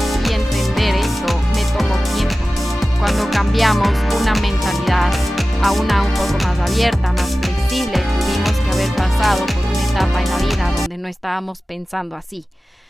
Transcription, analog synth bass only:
0.14 0.47 F1 medium
0.52 0.72 A#1 medium
0.77 0.97 A#1 medium
1.03 1.14 A#1 loud
1.42 1.75 A#1 medium
1.80 1.90 A#1 loud
2.19 2.52 F1 medium
2.57 2.77 A#1 medium
2.82 3.03 A#1 medium
3.08 3.19 A#1 loud
3.47 3.81 A#1 medium
3.85 3.95 C2 loud
4.24 4.58 G1 medium
4.62 4.82 C2 medium
4.87 5.08 C2 medium
5.14 5.24 C2 loud
5.53 5.86 C2 loud
5.90 6.01 C2 loud
6.29 6.63 G1 medium
6.67 6.87 C2 medium
6.93 7.13 A#1 medium
7.18 7.53 C2 medium
7.57 7.67 C2 medium
7.95 8.06 A#1 loud
8.35 8.68 F1 medium
8.72 8.92 A#1 medium
8.98 9.18 A#1 medium
9.23 9.34 A#1 loud
9.63 9.96 A#1 medium
10.00 10.11 A#1 medium
10.40 10.73 F1 medium
10.77 10.86 A#1 medium

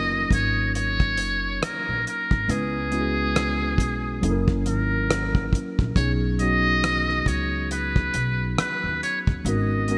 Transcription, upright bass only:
0.00 0.27 F#1 medium
0.31 1.18 G#1 medium
1.18 1.58 F#1 medium
1.62 muted upright bass stroke soft
1.88 2.04 A#1 medium
2.32 2.47 G#1 medium
2.49 3.79 C#2 loud
3.79 4.24 B1 medium
4.23 4.66 F#1 medium
4.66 5.49 G#1 medium
5.53 muted upright bass stroke soft
5.79 5.95 A#1 medium
5.97 7.23 B1 loud
7.27 8.10 C#2 medium
8.14 8.54 B1 medium
8.58 muted upright bass stroke soft
8.84 8.99 D#2 medium
9.28 9.43 D#2 medium
9.45 9.98 G#1 medium

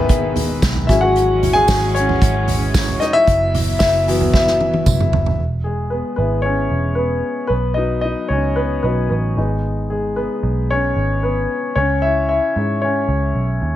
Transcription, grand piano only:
0.00 0.18 D#3 medium
0.00 0.18 G#3 medium
0.00 0.33 B3 medium
0.00 0.91 D#4 medium
0.00 0.89 E4 medium
0.00 0.31 B4 medium
0.00 0.90 D#5 medium
0.00 0.87 E5 loud
0.87 1.24 F#3 medium
0.87 1.24 G#3 soft
0.87 1.24 C#4 medium
0.87 1.01 E4 medium
0.87 1.00 E5 medium
1.01 1.52 F#4 medium
1.01 1.56 F#5 loud
1.53 1.92 G#4 medium
1.53 1.95 G#5 loud
1.68 1.92 F#3 medium
1.68 1.92 G#3 soft
1.68 1.92 C#4 medium
1.94 2.45 C#4 medium
1.94 2.44 C#5 medium
3.00 3.14 D#4 medium
3.00 3.13 D#5 medium
3.13 3.77 E4 medium
3.13 3.78 E5 loud
3.79 4.30 E4 medium
3.79 4.32 E5 loud
4.07 4.42 E3 medium
4.07 4.43 F#3 medium
4.07 4.43 B3 medium
4.33 5.10 E4 medium
4.33 5.09 E5 medium
5.64 5.91 G#3 soft
5.64 5.89 G#4 medium
5.90 6.17 B3 soft
5.90 6.15 B4 medium
6.16 7.47 G#3 soft
6.16 6.44 B3 soft
6.16 7.48 E4 soft
6.16 6.45 B4 medium
6.42 6.95 C#4 medium
6.42 6.98 C#5 medium
6.95 7.36 B3 soft
6.95 7.34 B4 medium
7.47 7.77 B4 medium
7.51 7.76 B3 medium
7.74 8.53 F#3 soft
7.74 8.53 B3 soft
7.74 8.03 D#4 medium
7.74 8.00 D#5 medium
8.01 8.29 D#4 medium
8.01 8.30 D#5 medium
8.28 8.56 C#4 medium
8.28 8.57 C#5 medium
8.56 8.83 B3 medium
8.56 8.81 B4 medium
8.83 9.08 F#3 soft
8.83 9.10 B3 medium
8.83 9.08 D#4 soft
8.83 9.08 B4 medium
9.10 9.36 B3 soft
9.10 9.47 B4 medium
9.37 9.89 G#3 soft
9.37 10.16 B3 soft
9.37 11.46 D#4 soft
9.90 10.15 G#3 soft
9.90 10.17 G#4 medium
10.16 10.66 B3 soft
10.16 10.66 B4 medium
10.71 11.20 C#4 medium
10.71 11.25 C#5 medium
11.23 11.61 B3 soft
11.23 11.60 B4 medium
11.76 12.01 C#4 medium
11.76 12.00 C#5 medium
12.02 12.28 E4 medium
12.02 12.27 E5 medium
12.29 12.56 E4 medium
12.29 12.78 E5 medium
12.56 13.32 G#3 soft
12.56 12.83 C#4 soft
12.56 13.32 E4 soft
12.82 13.59 C#4 medium
12.82 13.57 C#5 medium

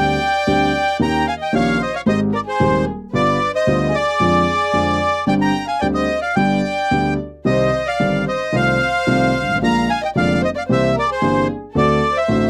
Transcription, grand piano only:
0.00 0.15 D2 medium
0.00 0.15 D3 medium
0.00 0.15 G3 soft
0.00 0.15 C4 soft
0.00 0.15 G4 medium
0.47 0.69 D2 medium
0.47 0.70 D3 medium
0.47 0.69 G3 medium
0.47 0.69 C4 medium
0.47 0.70 G4 medium
1.00 1.23 D#2 medium
1.00 1.23 D#3 medium
1.00 1.23 A#3 medium
1.00 1.22 C#4 medium
1.00 1.23 G4 medium
1.53 1.76 A#1 medium
1.53 1.76 A#2 medium
1.53 1.76 D#3 medium
1.53 1.76 A#3 medium
1.53 1.76 C#4 medium
1.53 1.76 G4 medium
2.06 2.29 G#1 medium
2.06 2.29 G#2 medium
2.06 2.29 D#3 medium
2.06 2.29 G#3 medium
2.06 2.29 C4 medium
2.06 2.29 G4 medium
2.60 2.83 D#1 medium
2.60 2.83 D#2 medium
2.60 2.83 D#3 medium
2.60 2.83 G#3 medium
2.60 2.83 C4 medium
2.60 2.83 G4 medium
3.13 3.36 G1 medium
3.13 3.36 G2 medium
3.13 3.36 D3 medium
3.13 3.36 G3 medium
3.13 3.36 B3 medium
3.13 3.36 F4 medium
3.67 3.89 D2 medium
3.67 3.89 D3 medium
3.67 3.90 G3 medium
3.67 3.90 B3 medium
3.67 3.90 F4 medium
4.20 4.43 F2 medium
4.20 4.43 D3 medium
4.20 4.43 F3 medium
4.20 4.43 G#3 medium
4.20 4.43 C4 medium
4.20 4.43 F4 medium
4.73 4.97 F2 medium
4.73 4.96 D3 medium
4.73 4.97 F3 medium
4.73 4.97 G#3 medium
4.73 4.97 C4 medium
4.73 4.97 F4 medium
5.27 5.50 G1 medium
5.27 5.50 G2 medium
5.27 5.50 D3 medium
5.27 5.50 G3 medium
5.27 5.50 C4 medium
5.27 5.50 G4 medium
5.82 6.05 D2 medium
5.82 6.05 D3 medium
5.82 6.05 G3 medium
5.82 6.05 C4 medium
5.82 6.05 G4 medium
6.36 6.59 G1 medium
6.36 6.59 G2 medium
6.36 6.59 D3 medium
6.36 6.59 G3 medium
6.36 6.59 B3 medium
6.36 6.60 G4 medium
6.91 7.14 D2 medium
6.91 7.14 D3 medium
6.91 7.14 G3 medium
6.91 7.14 B3 medium
6.91 7.14 G4 medium
7.45 7.68 C2 medium
7.45 7.68 C3 medium
7.45 7.68 D#3 medium
7.45 7.68 G3 medium
7.45 7.68 C4 medium
7.45 7.68 G4 medium
8.00 8.23 G1 medium
8.00 8.23 G2 medium
8.00 8.23 D#3 medium
8.00 8.23 G3 medium
8.00 8.23 C4 medium
8.00 8.23 G4 medium
8.52 8.76 C2 medium
8.52 8.76 C3 medium
8.52 8.76 D#3 medium
8.52 8.76 A3 medium
8.52 8.76 C4 medium
8.52 8.76 F4 medium
9.07 9.30 C2 medium
9.07 9.30 C3 medium
9.07 9.30 D#3 medium
9.07 9.30 A3 medium
9.07 9.30 C4 medium
9.07 9.30 F4 medium
9.41 9.48 G1 soft
9.49 9.55 G#1 soft
9.55 9.62 A1 medium
9.62 9.85 A#1 medium
9.62 9.85 A#2 medium
9.62 9.85 D3 medium
9.62 9.85 G#3 medium
9.62 9.85 A#3 medium
9.62 9.85 F4 medium
10.15 10.38 F1 medium
10.15 10.38 F2 medium
10.15 10.38 D3 medium
10.15 10.38 G#3 medium
10.15 10.38 A#3 medium
10.15 10.39 F4 medium
10.69 10.92 C2 medium
10.69 10.92 C3 medium
10.69 10.92 E3 medium
10.69 10.92 A#3 medium
10.69 10.92 C4 medium
10.69 10.92 G4 medium
11.22 11.45 G1 medium
11.22 11.44 G2 medium
11.22 11.44 E3 medium
11.22 11.44 A#3 medium
11.22 11.45 C4 medium
11.22 11.45 G4 medium
11.75 11.98 D2 medium
11.75 11.98 D3 medium
11.75 11.98 A3 medium
11.75 11.98 C4 medium
11.75 11.98 F#4 medium
12.28 12.50 A1 medium
12.28 12.50 A2 medium
12.28 12.50 D3 medium
12.28 12.50 A3 medium
12.28 12.50 C4 medium
12.28 12.50 F#4 medium

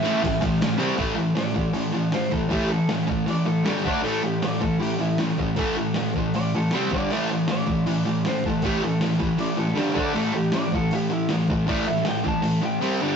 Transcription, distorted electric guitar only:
0.03 0.21 A2 medium
0.03 0.21 E3 loud
0.03 0.22 A3 loud
0.22 0.40 A2 medium
0.22 0.40 E3 medium
0.41 0.59 A2 medium
0.41 0.59 E3 medium
0.62 0.77 A2 medium
0.62 0.78 E3 medium
0.78 0.96 C3 medium
0.78 0.97 G3 loud
0.78 0.98 C4 loud
0.97 1.14 A2 medium
0.97 1.15 E3 medium
0.97 1.17 A3 medium
1.16 1.34 A2 medium
1.16 1.34 E3 medium
1.35 1.53 A2 medium
1.35 1.54 E3 medium
1.54 1.72 A2 medium
1.54 1.72 E3 medium
1.73 1.91 A2 medium
1.73 1.92 E3 medium
1.92 2.11 A2 medium
1.92 2.11 E3 medium
2.13 2.30 A2 medium
2.13 2.30 E3 medium
2.31 2.48 A2 medium
2.31 2.49 E3 medium
2.49 2.68 A2 medium
2.49 2.69 E3 medium
2.49 2.70 A3 medium
2.70 2.87 A2 medium
2.70 2.87 E3 medium
2.89 3.06 A2 medium
2.89 3.07 E3 medium
3.07 3.25 A2 medium
3.07 3.26 E3 medium
3.27 3.45 A2 medium
3.27 3.45 E3 medium
3.46 3.64 A2 medium
3.46 3.64 E3 medium
3.65 3.83 G2 medium
3.65 3.84 D3 loud
3.65 3.84 G3 loud
3.85 4.03 D3 medium
3.85 4.02 A3 medium
3.85 4.03 D4 loud
4.03 4.22 A2 medium
4.03 4.22 E3 medium
4.03 4.22 A3 medium
4.23 4.40 A2 medium
4.23 4.41 E3 medium
4.42 4.60 A2 medium
4.42 4.60 E3 medium
4.61 4.78 A2 medium
4.61 4.79 E3 medium
4.80 4.98 A2 medium
4.80 4.98 E3 medium
4.99 5.17 A2 medium
4.99 5.17 E3 medium
5.19 5.36 A2 medium
5.19 5.36 E3 medium
5.39 5.55 A2 medium
5.39 5.56 E3 medium
5.57 5.75 A2 medium
5.57 5.76 E3 medium
5.57 5.76 A3 loud
5.77 5.94 A2 medium
5.77 5.94 E3 medium
5.96 6.13 A2 medium
5.96 6.13 E3 medium
6.16 6.32 A2 medium
6.16 6.33 E3 medium
6.35 6.51 A2 medium
6.35 6.51 E3 medium
6.55 6.71 A2 medium
6.55 6.71 E3 medium
6.73 6.90 C3 medium
6.73 6.90 G3 medium
6.73 6.91 C4 loud
6.93 7.10 G2 medium
6.93 7.10 D3 medium
6.93 7.10 G3 loud
7.11 7.29 A2 medium
7.11 7.29 E3 medium
7.11 7.29 A3 medium
7.30 7.47 A2 medium
7.30 7.46 E3 medium
7.48 7.65 A2 medium
7.48 7.65 E3 medium
7.66 7.84 A2 medium
7.66 7.84 E3 medium
7.86 8.04 A2 medium
7.86 8.03 E3 medium
8.05 8.22 A2 medium
8.05 8.22 E3 medium
8.25 8.42 A2 medium
8.25 8.42 E3 medium
8.46 8.62 A2 medium
8.46 8.62 E3 medium
8.63 8.81 A2 medium
8.63 8.81 E3 medium
8.63 8.82 A3 medium
8.83 9.00 A2 medium
8.83 9.00 E3 medium
9.01 9.18 A2 medium
9.01 9.19 E3 medium
9.19 9.37 A2 medium
9.19 9.37 E3 medium
9.38 9.56 A2 medium
9.38 9.56 E3 medium
9.57 9.75 A2 medium
9.57 9.75 E3 medium
9.75 9.94 G2 medium
9.75 9.93 D3 medium
9.75 9.94 G3 loud
9.94 10.13 D3 medium
9.94 10.13 A3 medium
9.94 10.14 D4 loud
10.14 10.32 A2 medium
10.14 10.33 E3 loud
10.14 10.33 A3 medium
10.33 10.51 A2 medium
10.33 10.51 E3 medium
10.53 10.70 A2 medium
10.53 10.70 E3 medium
10.73 10.90 A2 medium
10.73 10.90 E3 medium
10.92 11.09 A2 medium
10.92 11.09 E3 medium
11.10 11.27 A2 medium
11.10 11.28 E3 medium
11.30 11.47 A2 medium
11.30 11.47 E3 medium
11.50 11.66 A2 medium
11.50 11.67 E3 medium
11.67 11.85 A2 medium
11.67 11.86 E3 loud
11.67 11.86 A3 medium
11.88 12.04 A2 medium
11.88 12.04 E3 medium
12.05 12.22 A2 medium
12.05 12.23 E3 medium
12.24 12.41 A2 medium
12.24 12.41 E3 medium
12.42 12.60 A2 medium
12.42 12.60 E3 medium
12.62 12.79 A2 medium
12.62 12.80 E3 medium
12.80 12.99 C3 medium
12.80 12.99 G3 loud
12.80 13.00 C4 loud
13.00 13.16 G2 medium
13.00 13.16 D3 loud
13.00 13.16 G3 loud

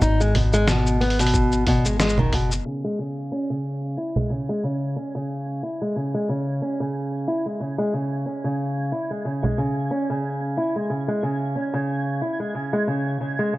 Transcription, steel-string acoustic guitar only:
0.02 0.20 D#4 medium
0.21 0.34 G#3 medium
0.35 0.52 B2 medium
0.54 0.67 G#3 loud
0.68 0.99 B2 loud
1.01 1.17 B3 medium
1.20 1.66 B2 loud
1.67 1.84 B2 loud
1.86 1.99 G#3 medium
2.00 2.17 G#3 medium
2.19 2.32 D#3 medium
2.33 2.50 B2 medium
2.66 2.83 C#3 medium
2.84 2.98 G#3 medium
2.99 3.30 C#3 medium
3.32 3.48 C#4 medium
3.50 3.96 C#3 medium
3.97 4.15 E4 medium
4.16 4.30 G#3 medium
4.30 4.48 C#3 medium
4.49 4.63 G#3 medium
4.64 4.95 C#3 medium
4.96 5.13 C#4 medium
5.15 5.61 C#3 medium
5.63 5.80 E4 medium
5.82 5.95 G#3 medium
5.96 6.13 C#3 medium
6.14 6.28 G#3 medium
6.29 6.60 C#3 medium
6.62 6.78 C#4 medium
6.80 7.26 C#3 medium
7.28 7.45 E4 medium
7.46 7.60 G#3 medium
7.60 7.78 C#3 medium
7.78 7.92 G#3 medium
7.94 8.25 C#3 medium
8.26 8.43 C#4 medium
8.44 8.91 C#3 medium
8.92 9.10 E4 medium
9.11 9.24 G#3 medium
9.25 9.43 C#3 medium
9.43 9.57 G#3 medium
9.58 9.90 C#3 medium
9.91 10.08 C#4 medium
10.10 10.56 C#3 medium
10.57 10.75 E4 medium
10.76 10.89 G#3 medium
10.90 11.07 C#3 medium
11.08 11.22 G#3 medium
11.23 11.54 C#3 medium
11.56 11.72 C#4 medium
11.74 12.20 C#3 medium
12.22 12.39 E4 medium
12.40 12.54 G#3 medium
12.55 12.72 C#3 medium
12.73 12.87 G#3 medium
12.88 13.19 C#3 medium
13.21 13.38 C#3 medium
13.39 13.53 G#3 medium
13.53 13.58 C#3 medium

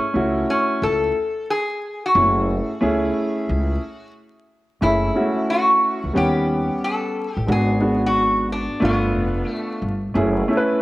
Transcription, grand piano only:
0.14 1.13 A3 medium
0.14 1.13 C#4 medium
0.14 1.13 E4 medium
0.14 1.14 F#4 medium
2.14 2.23 G#3 medium
2.14 2.68 C#4 medium
2.14 2.69 E4 medium
2.14 2.69 G#4 medium
2.21 2.71 A3 medium
2.81 3.80 A3 medium
2.81 3.80 C#4 medium
2.81 3.80 E4 medium
2.81 3.81 G#4 medium
4.81 5.08 A3 medium
4.81 5.09 C#4 medium
4.81 5.09 E4 medium
4.81 5.10 G#4 medium
5.14 5.23 G#3 medium
5.14 6.14 C#4 medium
5.14 6.14 E4 medium
5.14 6.14 F#4 medium
5.20 6.16 A3 medium
6.13 7.23 G3 medium
6.13 7.23 B3 medium
6.13 7.24 C#4 medium
6.13 7.24 F#5 medium
7.46 7.75 G#3 medium
7.46 7.75 B3 medium
7.46 7.75 D4 medium
7.46 7.76 F#4 medium
7.80 8.79 G#3 medium
7.80 8.80 B3 medium
7.80 8.80 D4 medium
7.80 8.80 F#4 medium
8.80 9.89 A3 medium
8.80 9.90 B3 medium
8.80 9.91 D4 medium
8.80 9.91 F4 medium
10.14 10.42 A3 medium
10.14 10.42 C#4 medium
10.14 10.43 E4 medium
10.14 10.43 G#4 medium
10.48 10.81 A3 medium
10.48 10.81 C#4 medium
10.48 10.81 E4 medium
10.48 10.58 A4 medium
10.57 10.81 B4 medium

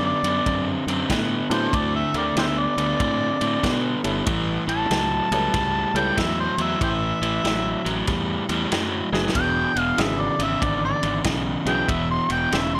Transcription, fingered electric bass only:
0.00 0.12 F#2 medium
0.23 0.39 F#2 medium
0.47 0.76 F#2 medium
0.87 1.03 F#2 medium
1.10 1.40 A2 medium
1.50 1.66 A2 medium
1.73 2.03 D2 medium
2.14 2.30 D2 medium
2.36 2.66 D2 loud
2.77 2.93 D2 medium
3.00 3.30 A2 medium
3.41 3.57 A2 medium
3.64 3.93 B2 medium
4.04 4.21 G1 medium
4.27 4.57 A1 medium
4.68 4.84 A1 loud
4.90 5.20 C#2 medium
5.31 5.47 C#2 loud
5.54 5.84 C#2 medium
5.94 6.10 C#2 medium
6.18 6.47 E2 medium
6.58 6.74 E2 medium
6.81 7.11 A1 medium
7.22 7.38 A1 medium
7.44 7.74 A1 medium
7.86 8.02 A1 loud
8.08 8.38 E2 medium
8.49 8.65 E2 medium
8.72 9.01 F#2 medium
9.12 9.28 F#1 medium
9.35 9.65 E1 medium
9.76 9.92 E1 medium
9.98 10.28 G#1 medium
10.39 10.55 G#1 medium
10.62 10.92 G#1 loud
11.03 11.19 G#1 loud
11.25 11.55 B1 medium
11.66 11.82 B1 medium
11.89 12.19 E1 medium
12.30 12.46 E1 medium
12.52 12.79 E1 medium

